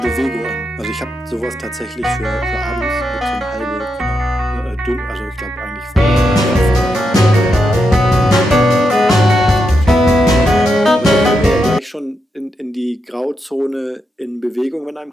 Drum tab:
CC |----------|----------|----------|x---------|
HH |----------|----------|----------|-xxxxxxxxx|
SD |----------|----------|----------|--o---o--o|
BD |----------|----------|----------|oo-o----o-|

CC |----------|----------|
HH |xxxxxxxxxx|xxxxxxxxxx|
SD |--o---o---|--o---o---|
BD |oo-o----o-|oo-o----o-|